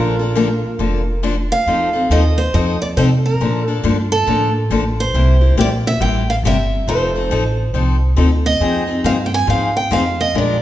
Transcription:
Already playing: upright bass A#1, steel-string acoustic guitar D3 F3 A#3 D4 A4 A#4, flugelhorn F4
0.19 steel-string acoustic guitar A#3 D4 A4
0.35 steel-string acoustic guitar D3 F3 A#3 D4 A4
0.79 upright bass F1, steel-string acoustic guitar D3 F3 A#3 D4 A4
1.23 steel-string acoustic guitar D3 F3 A#3 D4 A4
1.52 steel-string acoustic guitar F5
1.66 upright bass F2, steel-string acoustic guitar F3 C4 D#4 A4
1.93 steel-string acoustic guitar C4 D#4 A4
2.10 upright bass D#2, steel-string acoustic guitar F3 C4 D#4 A4 D#5
2.38 steel-string acoustic guitar C5
2.54 upright bass F2, steel-string acoustic guitar F3 C4 D#4 A4 D#5
2.82 steel-string acoustic guitar D5
2.97 upright bass C3, steel-string acoustic guitar F3 C4 D#4 A4 C5
3.26 steel-string acoustic guitar A#4
3.40 upright bass A#2, steel-string acoustic guitar D3 F3 A#3 D4 A4
3.65 steel-string acoustic guitar D4 A4
3.69 steel-string acoustic guitar A#3
3.83 upright bass G2, steel-string acoustic guitar D3 F3 A#3 D4 A4
4.12 steel-string acoustic guitar A4
4.27 upright bass A2, steel-string acoustic guitar D3 F3 A#3 D4 A4
4.70 upright bass A1, steel-string acoustic guitar D3 F3 A#3 D4 A4
5.00 steel-string acoustic guitar C5
5.14 upright bass C2, steel-string acoustic guitar C3 G3 A#3 E4 G4
5.41 steel-string acoustic guitar A#3 E4 G4
5.57 upright bass A#1, steel-string acoustic guitar C3 G3 A#3 E4 G4 D5
5.87 steel-string acoustic guitar E5
6.00 upright bass A1, steel-string acoustic guitar C3 G3 A#3 E4 G4 G5
6.30 steel-string acoustic guitar F5
6.43 upright bass G1, steel-string acoustic guitar C3 G3 A#3 E4 G4 E5
6.87 upright bass F1, steel-string acoustic guitar F3 C4 D#4 A4 C5
7.15 steel-string acoustic guitar C4 D#4 A4
7.30 upright bass A1, steel-string acoustic guitar F3 C4 D#4 A4
7.73 upright bass C2, steel-string acoustic guitar F3 C4 D#4 A4
8.16 upright bass D2, steel-string acoustic guitar F3 C4 D#4 A4
8.46 steel-string acoustic guitar D#5
8.60 upright bass F2, steel-string acoustic guitar F3 C4 D#4 G#4
8.87 steel-string acoustic guitar C4 D#4 G#4
9.04 upright bass G2, steel-string acoustic guitar F3 C4 D#4 G#4 F5
9.26 steel-string acoustic guitar G5
9.34 steel-string acoustic guitar G#5
9.47 upright bass G#2, steel-string acoustic guitar F3 C4 D#4 G#4 F5
9.77 steel-string acoustic guitar G5
9.91 upright bass F2, steel-string acoustic guitar F3 C4 D#4 G#4 F5
10.21 steel-string acoustic guitar D#5
10.34 upright bass A#1, steel-string acoustic guitar F3 G#3 D4 F4 A#4 D5

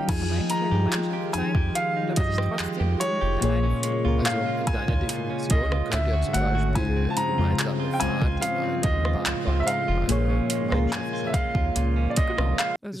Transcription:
Already playing: fm electric piano D#3 C#4 F#4 G4 D#5 F5 G5 A#5, clean electric guitar D#3 C#4 F4, grand piano G5
0.08 analog synth bass F2, analog synth pad D#3 F3 F4, fm electric piano F3 D#4 F4 G#4, grand piano G#5, kick, closed hi-hat, crash
0.30 clean electric guitar D#4
0.50 clean electric guitar G#3, grand piano A#5, closed hi-hat
0.70 analog synth bass G2, fm electric piano F3 D#4 G4, clean electric guitar G4
0.74 fm electric piano G#4
0.92 clean electric guitar G#3, clap, closed hi-hat
1.13 clean electric guitar G4
1.33 analog synth bass F2, fm electric piano F3 D#4 F4 G#4, clean electric guitar G#3, grand piano G#5, closed hi-hat
1.55 analog synth bass F2, clean electric guitar G4, kick
1.75 clean electric guitar F3, grand piano F5, closed hi-hat
1.97 clean electric guitar D#4
2.16 analog synth bass G2, grand piano D#5, kick, closed hi-hat
2.38 clean electric guitar G4, cross-stick
2.59 analog synth bass F2, clean electric guitar G#3, clap, closed hi-hat
2.80 analog synth bass F2, clean electric guitar G4
3.00 clean electric guitar G#3, grand piano C#5, closed hi-hat
3.21 analog synth bass F1, clean electric guitar G4
3.41 analog synth bass A#1, fm electric piano A#2 A#3 G#4 C#5, clean electric guitar A#2, analog synth pad C#3 A#3 F4, closed hi-hat
3.63 clean electric guitar C#4
3.83 clean electric guitar G#3, closed hi-hat
4.04 analog synth bass C#2, fm electric piano A#2 A#3 G#4, clean electric guitar F4
4.08 fm electric piano A#4
4.25 clean electric guitar G#3, grand piano F5, clap, closed hi-hat
4.46 clean electric guitar F4
4.67 analog synth bass D#2, clean electric guitar G#3, grand piano G#5, kick, closed hi-hat
4.88 analog synth bass D#2, clean electric guitar F4, kick
5.09 clean electric guitar A#2, closed hi-hat
5.30 clean electric guitar C#4
5.50 analog synth bass C#2, clean electric guitar G#3, grand piano D#5, kick, closed hi-hat
5.72 clean electric guitar F4, cross-stick
5.92 analog synth bass D2, analog synth pad D3 A3 C#4 F#4, clean electric guitar D3, grand piano E5, clap, closed hi-hat
6.13 clean electric guitar F#4
6.33 analog synth bass G#1, fm electric piano D3 A3 F#4 C#5, clean electric guitar A3, grand piano F#5, closed hi-hat
6.55 clean electric guitar F#4
6.74 analog synth bass C#2, fm electric piano C#3 G#3 F4, analog synth pad C#3 F3 C4 F4, grand piano G#5, kick, closed hi-hat
6.78 fm electric piano C5
6.96 clean electric guitar C4
7.10 grand piano A5
7.17 clean electric guitar G#3, grand piano A#5, closed hi-hat
7.37 analog synth bass F2, fm electric piano C#3 G#3 F4 C5, clean electric guitar F4
7.59 clean electric guitar G#3, clap, closed hi-hat
7.80 clean electric guitar F4
7.93 grand piano G5
7.99 analog synth bass C#2, fm electric piano C#3 G#3 F4, clean electric guitar G#3, grand piano G#5, closed hi-hat
8.03 fm electric piano C5
8.21 analog synth bass C#2, clean electric guitar F4, kick
8.41 clean electric guitar C#3, grand piano F5, closed hi-hat
8.63 clean electric guitar C4
8.83 analog synth bass D#2, clean electric guitar G#3, grand piano D#5, kick, closed hi-hat
9.05 clean electric guitar F4, cross-stick
9.26 analog synth bass C#2, clean electric guitar G#3, clap, closed hi-hat
9.46 analog synth bass C#2, clean electric guitar F4
9.60 grand piano E5
9.67 clean electric guitar G#3, grand piano F5, closed hi-hat
9.88 analog synth bass F1, clean electric guitar F4
10.08 analog synth bass A#1, fm electric piano A#2 A#3 G#4, clean electric guitar A#2, analog synth pad A#3, closed hi-hat
10.12 fm electric piano C#5
10.30 clean electric guitar C#4
10.50 clean electric guitar G#3, closed hi-hat
10.70 analog synth bass C#2, fm electric piano A#2 A#3 G#4 A#4, clean electric guitar F4, cross-stick
10.92 clean electric guitar G#3, grand piano G#5, clap, closed hi-hat
11.13 clean electric guitar F4
11.27 grand piano E5
11.33 analog synth bass D#2, clean electric guitar G#3, grand piano F5, kick, closed hi-hat
11.55 analog synth bass D#2, clean electric guitar F4, kick
11.75 analog synth bass C#2, clean electric guitar A#2, closed hi-hat
11.96 clean electric guitar C#4
12.10 grand piano D5
12.16 analog synth bass C2, clean electric guitar G#3, grand piano D#5, kick, closed hi-hat
12.38 analog synth bass C2, clean electric guitar F4, cross-stick
12.58 clean electric guitar G#3, grand piano F5, clap, closed hi-hat

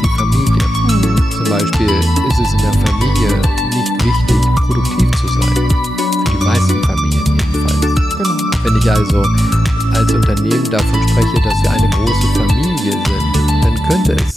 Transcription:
0.04 fingered electric bass A1, analog synth pad E3 A3 C#4, synth bell C#6, kick, shaker
0.18 synth bell D6, closed hi-hat, shaker
0.32 open hi-hat, shaker
0.47 fingered electric bass A1, closed hi-hat, shaker
0.61 synth bell C#6, kick, clap, shaker
0.75 synth bell C#6, closed hi-hat, shaker
0.89 synth bell E6, open hi-hat, shaker
1.03 synth pluck C#4 E4 A4, closed hi-hat, shaker
1.17 synth pluck C#4 E4 A4, kick, shaker
1.31 closed hi-hat, shaker
1.45 synth pluck C#4 E4 A4, open hi-hat, shaker
1.60 closed hi-hat, shaker
1.74 fingered electric bass E2, synth pluck C#4 E4 A4, synth bell A5, kick, clap, shaker
1.88 synth pluck C#4 E4 A4, synth bell B5, closed hi-hat, shaker
2.02 open hi-hat, shaker
2.16 synth pluck C#4 E4 A4, closed hi-hat, shaker
2.31 fingered electric bass G1, analog synth pad G3 B3 D4, synth bell A5, kick, shaker
2.45 synth bell A5, closed hi-hat, shaker
2.59 open hi-hat, shaker
2.73 fingered electric bass G1, closed hi-hat, shaker
2.87 synth bell C#6, kick, clap, shaker
3.01 synth pluck D4 G4 B4, synth bell B5, closed hi-hat, shaker
3.16 open hi-hat, shaker
3.29 synth pluck D4 G4 B4, closed hi-hat, shaker
3.43 synth pluck D4 G4 B4, synth bell A5, kick, shaker
3.58 synth bell A5, closed hi-hat, shaker
3.72 open hi-hat, shaker
3.86 closed hi-hat, shaker
4.00 fingered electric bass A#1, synth bell B5, kick, clap, shaker
4.14 synth bell B5, closed hi-hat, shaker
4.28 fingered electric bass B1, analog synth pad F#3 B3, synth pluck D4 F#4 B4, open hi-hat, shaker
4.43 closed hi-hat, shaker
4.57 synth bell D6, kick, shaker
4.71 synth bell C#6, closed hi-hat, shaker
4.85 open hi-hat, shaker
4.99 fingered electric bass B1, closed hi-hat, shaker
5.13 synth bell D6, kick, clap, shaker
5.28 synth bell D6, closed hi-hat, shaker
5.42 synth bell B5, open hi-hat, shaker
5.56 synth pluck D4 F#4 B4, closed hi-hat, shaker
5.70 synth pluck D4 F#4 B4, kick, shaker
5.84 closed hi-hat, shaker
5.98 synth pluck D4 F#4 C#5, open hi-hat, shaker
6.13 closed hi-hat, shaker
6.27 fingered electric bass F#2, synth pluck D4 F#4 D5, synth bell C#6, kick, clap, shaker
6.41 synth pluck D4 F#4 C#5, synth bell D6, closed hi-hat, shaker
6.55 open hi-hat, shaker
6.69 synth pluck D4 F#4 B4, closed hi-hat, shaker
6.83 fingered electric bass D2, analog synth pad A3, synth bell D6, kick, shaker
6.97 synth bell D6, closed hi-hat, shaker
7.12 open hi-hat, shaker
7.26 fingered electric bass D2, closed hi-hat, shaker
7.40 kick, clap, shaker
7.54 synth pluck D4 F#4 A4, closed hi-hat, shaker
7.68 open hi-hat, shaker
7.82 synth pluck D4 F#4 A4, closed hi-hat, shaker
7.96 synth pluck D4 F#4 A4, synth bell E6, kick, shaker
8.11 closed hi-hat, shaker
8.25 synth bell D6, open hi-hat, shaker
8.39 closed hi-hat, shaker
8.53 fingered electric bass A#1, kick, clap, shaker
8.67 synth bell E6, closed hi-hat, shaker
8.81 open hi-hat, shaker
8.96 synth bell C#6, closed hi-hat, shaker
9.10 fingered electric bass A1, analog synth pad E3 C#4, kick, shaker
9.24 synth bell D6, closed hi-hat, shaker
9.38 open hi-hat, shaker
9.52 fingered electric bass A1, synth bell E6, closed hi-hat, shaker
9.66 kick, clap, shaker
9.80 closed hi-hat, shaker
9.95 open hi-hat, shaker
10.09 synth pluck C#4 E4 A4, closed hi-hat, shaker
10.23 synth pluck C#4 E4 A4, kick, shaker
10.37 closed hi-hat, shaker
10.51 synth pluck C#4 E4 A4, open hi-hat, shaker
10.65 closed hi-hat, shaker
10.79 fingered electric bass A1, synth pluck C#4 E4 B4, synth bell A5, kick, clap, shaker
10.94 synth pluck C#4 E4 A4, synth bell B5, closed hi-hat, shaker
11.08 open hi-hat, shaker
11.22 synth pluck C#4 E4 A4, closed hi-hat, shaker
11.36 fingered electric bass G1, analog synth pad G3 B3 D4, synth bell A5, kick, shaker
11.50 synth bell A5, closed hi-hat, shaker
11.64 open hi-hat, shaker
11.79 fingered electric bass G1, closed hi-hat, shaker
11.93 synth bell C#6, kick, clap, shaker
12.07 synth pluck D4 G4 B4, synth bell B5, closed hi-hat, shaker
12.21 open hi-hat, shaker
12.35 synth pluck D4 G4 B4, closed hi-hat, shaker
12.49 synth pluck D4 G4 A4, synth bell A5, kick, shaker
12.63 closed hi-hat, shaker
12.77 open hi-hat, shaker
12.92 closed hi-hat, shaker
13.06 fingered electric bass D2, synth bell B5, kick, clap, shaker
13.20 closed hi-hat, shaker
13.34 fingered electric bass D2, analog synth pad F#3 A3, synth pluck D4 F#4 A4, open hi-hat, shaker
13.48 synth bell A5, closed hi-hat, shaker
13.63 kick, shaker
13.77 closed hi-hat, shaker
13.91 open hi-hat, shaker
14.05 fingered electric bass D2, closed hi-hat, shaker
14.19 kick, clap, shaker

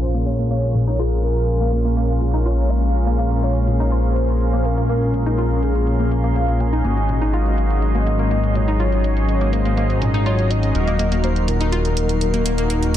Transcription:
Already playing: analog synth bass A#1, analog synth pad G#3 A#3 C#4, supersaw synth C#4 F4 G#4 A#4 F5, synth texture A#4 C6, impact
0.02 soft synth lead C5, closed hi-hat
0.14 synth arpeggio sound A#3, closed hi-hat
0.26 synth arpeggio sound A#3, soft synth lead C#5, closed hi-hat
0.39 synth arpeggio sound A#3, closed hi-hat
0.50 synth arpeggio sound A#3, soft synth lead C#5, closed hi-hat
0.63 closed hi-hat
0.75 synth arpeggio sound A#2, closed hi-hat
0.87 synth arpeggio sound D#4, closed hi-hat
0.99 synth arpeggio sound F4, soft synth lead G#4, closed hi-hat
1.12 closed hi-hat
1.24 soft synth lead A#4, closed hi-hat
1.36 closed hi-hat
1.48 closed hi-hat
1.61 synth arpeggio sound A#3, closed hi-hat
1.72 synth arpeggio sound A#3, closed hi-hat
1.85 synth arpeggio sound A#3, closed hi-hat
1.97 synth arpeggio sound A#3, closed hi-hat
2.09 closed hi-hat
2.21 synth arpeggio sound A#2, closed hi-hat
2.34 synth arpeggio sound D#4, closed hi-hat
2.46 synth arpeggio sound F4, soft synth lead C#5, closed hi-hat
2.58 closed hi-hat
2.70 soft synth lead F5, closed hi-hat
2.83 closed hi-hat
2.94 supersaw synth C#4 F4 G#4 A#4 F5, closed hi-hat
3.07 synth arpeggio sound A#3, closed hi-hat
3.19 synth arpeggio sound A#3, closed hi-hat
3.31 synth arpeggio sound A#3, closed hi-hat
3.43 synth arpeggio sound A#3, soft synth lead C#5, closed hi-hat
3.56 closed hi-hat
3.67 synth arpeggio sound A#2, closed hi-hat
3.80 synth arpeggio sound D#4, closed hi-hat
3.92 synth arpeggio sound F4, soft synth lead C5, closed hi-hat
4.04 closed hi-hat
4.16 closed hi-hat
4.29 closed hi-hat
4.41 closed hi-hat
4.53 synth arpeggio sound A#3, closed hi-hat
4.65 synth arpeggio sound A#3, soft synth lead A#4, closed hi-hat
4.78 synth arpeggio sound A#3, closed hi-hat
4.89 synth arpeggio sound A#3, soft synth lead A#4, closed hi-hat
5.02 closed hi-hat
5.14 synth arpeggio sound A#2, soft synth lead A#4, closed hi-hat
5.26 synth arpeggio sound D#4, closed hi-hat
5.38 synth arpeggio sound F4, closed hi-hat
5.51 closed hi-hat
5.63 soft synth lead G#4, closed hi-hat
5.75 closed hi-hat
5.87 closed hi-hat
6.00 synth arpeggio sound A#3, closed hi-hat
6.11 synth arpeggio sound A#3, closed hi-hat
6.24 synth arpeggio sound A#3, closed hi-hat
6.36 synth arpeggio sound A#3, soft synth lead F5, closed hi-hat
6.48 closed hi-hat
6.60 synth arpeggio sound A#2, soft synth lead G#5, closed hi-hat
6.73 synth arpeggio sound D#4, closed hi-hat
6.85 analog synth bass G#1, analog synth pad F#3 G#3, synth arpeggio sound A#3, supersaw synth C#4 D#4 F#4 G#4 D#5, closed hi-hat
6.97 closed hi-hat
7.09 synth arpeggio sound A#2, closed hi-hat
7.22 synth arpeggio sound D#4, closed hi-hat
7.33 synth arpeggio sound F4, soft synth lead F5, closed hi-hat
7.46 closed hi-hat
7.58 closed hi-hat
7.70 closed hi-hat
7.82 soft synth lead D#5, closed hi-hat
7.95 synth arpeggio sound A#3, closed hi-hat
8.07 synth arpeggio sound A#3, closed hi-hat
8.19 synth arpeggio sound A#3, closed hi-hat
8.31 synth arpeggio sound A#3, closed hi-hat
8.44 closed hi-hat
8.55 synth arpeggio sound A#2, soft synth lead C#5, closed hi-hat
8.68 synth arpeggio sound D#4, closed hi-hat
8.80 synth arpeggio sound F4, soft synth lead C#5, closed hi-hat
8.92 closed hi-hat
9.04 soft synth lead C#5, closed hi-hat
9.17 closed hi-hat
9.29 closed hi-hat
9.41 synth arpeggio sound A#3, closed hi-hat
9.53 synth arpeggio sound A#3, soft synth lead C5, closed hi-hat
9.65 synth arpeggio sound A#3, closed hi-hat
9.77 synth arpeggio sound A#3, closed hi-hat
9.90 closed hi-hat
10.02 synth arpeggio sound A#2, closed hi-hat
10.14 synth arpeggio sound D#4, closed hi-hat
10.26 synth arpeggio sound F4, soft synth lead C#5, closed hi-hat
10.39 closed hi-hat
10.50 soft synth lead D#5, closed hi-hat
10.63 closed hi-hat
10.75 analog synth bass D#1, analog synth pad A#3 D#4, supersaw synth D#4 F#4 A#4, closed hi-hat
10.87 synth arpeggio sound A#3, closed hi-hat
10.99 synth arpeggio sound A#3, closed hi-hat
11.12 synth arpeggio sound A#3, closed hi-hat
11.24 synth arpeggio sound A#3, soft synth lead C5, closed hi-hat
11.36 closed hi-hat
11.48 synth arpeggio sound A#2, soft synth lead A#4, closed hi-hat
11.61 synth arpeggio sound D#4, closed hi-hat
11.72 synth arpeggio sound F4, closed hi-hat
11.85 closed hi-hat
11.97 closed hi-hat
12.09 closed hi-hat
12.21 closed hi-hat
12.34 synth arpeggio sound A#3, closed hi-hat
12.46 synth arpeggio sound A#3, closed hi-hat
12.58 synth arpeggio sound A#3, closed hi-hat
12.70 synth arpeggio sound A#3, closed hi-hat
12.83 closed hi-hat

